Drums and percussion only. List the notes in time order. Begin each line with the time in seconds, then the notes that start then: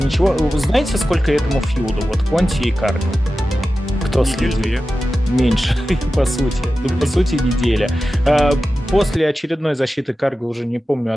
0.01 closed hi-hat
0.13 kick, closed hi-hat
0.26 cross-stick, closed hi-hat, mid tom
0.38 closed hi-hat
0.51 closed hi-hat
0.63 finger snap, kick, cross-stick, closed hi-hat
0.76 closed hi-hat
0.88 closed hi-hat
1.01 cross-stick, closed hi-hat, mid tom
1.13 kick, closed hi-hat
1.26 closed hi-hat
1.38 cross-stick, closed hi-hat
1.51 closed hi-hat
1.63 finger snap, kick, closed hi-hat
1.76 cross-stick, closed hi-hat, mid tom
1.88 closed hi-hat
2.01 closed hi-hat
2.13 kick, cross-stick, closed hi-hat
2.26 closed hi-hat
2.38 closed hi-hat
2.51 cross-stick, closed hi-hat, mid tom
2.63 finger snap, kick, closed hi-hat
2.76 closed hi-hat
2.88 cross-stick, closed hi-hat
3.01 closed hi-hat
3.13 kick, closed hi-hat
3.26 cross-stick, closed hi-hat, mid tom
3.38 closed hi-hat
3.51 closed hi-hat
3.63 finger snap, kick, cross-stick, closed hi-hat
3.76 closed hi-hat
3.88 closed hi-hat
4.01 cross-stick, closed hi-hat, mid tom
4.13 kick, closed hi-hat
4.26 closed hi-hat
4.39 cross-stick, closed hi-hat
4.51 closed hi-hat
4.63 finger snap, kick, closed hi-hat
4.76 cross-stick, closed hi-hat, mid tom
4.89 closed hi-hat
5.01 closed hi-hat
5.13 kick, cross-stick, closed hi-hat
5.26 closed hi-hat
5.39 closed hi-hat
5.51 cross-stick, closed hi-hat, mid tom
5.63 finger snap, kick, closed hi-hat
5.76 closed hi-hat
5.89 cross-stick, closed hi-hat
6.01 closed hi-hat
6.13 kick, closed hi-hat
6.26 cross-stick, closed hi-hat, mid tom
6.39 closed hi-hat
6.51 closed hi-hat
6.64 finger snap, kick, cross-stick, closed hi-hat
6.76 closed hi-hat
6.89 closed hi-hat
7.01 cross-stick, closed hi-hat, mid tom
7.13 kick, closed hi-hat
7.26 closed hi-hat
7.38 cross-stick, closed hi-hat
7.51 closed hi-hat
7.63 finger snap, kick, closed hi-hat
7.76 cross-stick, closed hi-hat, mid tom
7.88 closed hi-hat
8.01 closed hi-hat
8.13 kick, closed hi-hat
8.26 cross-stick, closed hi-hat, mid tom
8.38 closed hi-hat
8.51 closed hi-hat
8.63 finger snap, kick, cross-stick, closed hi-hat
8.76 closed hi-hat
8.88 closed hi-hat
9.01 cross-stick, closed hi-hat, mid tom
9.13 kick, closed hi-hat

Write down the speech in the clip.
ничего. Знаете, сколько этому фьюду? Вот Конти и Каргл. Кто Недель следит? Две. Меньше, по сути. Еще ну, по сути, неделя. А, после очередной защиты Каргл уже не помню.